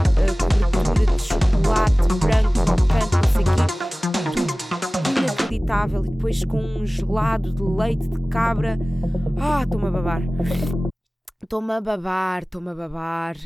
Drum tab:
RD |x-x-x-x-x-x-xxx-|x-x-x-x-x-x-x-x-|x-x-x-x-x-x-xxx-|----------------|
HH |x-oxx-oxx-oxx-ox|x-oxx-oxx-oxx-ox|x-oxx-oxx-oxx-ox|----------------|
SD |-o--o-o--o-oo--o|----o----o--o--o|-o--o-o--o-ooo-o|----------------|
T2 |------o------o--|------o------o--|----o-o----o-o--|----------------|
BD |o---o---o---o---|o---o---o---o---|----------------|----------------|

RD |----------------|----------------|
HH |----------------|----------------|
SD |----------------|----------------|
T2 |----------------|----------------|
BD |----------------|----------------|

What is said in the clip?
uh, cobertura de chocolate branco, crocante, não sei quê. Tudo inacreditável. E depois com um gelado de leite de cabra. Ah, estou-me a babar. Estou-me a babar, estou-me a babar.